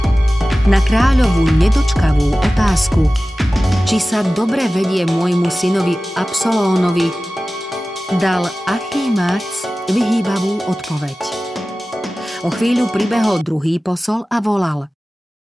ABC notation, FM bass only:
X:1
M:4/4
L:1/16
Q:"Swing 16ths" 1/4=125
K:D
V:1 name="FM bass" clef=bass
A,,,3 A,,,2 A,,,3 A,,,2 A,,,3 A,,,3 | F,,,3 F,,,2 F,,,3 F,,, z4 F,,, F,,2 | z16 | z16 |
z16 | z16 | z16 |]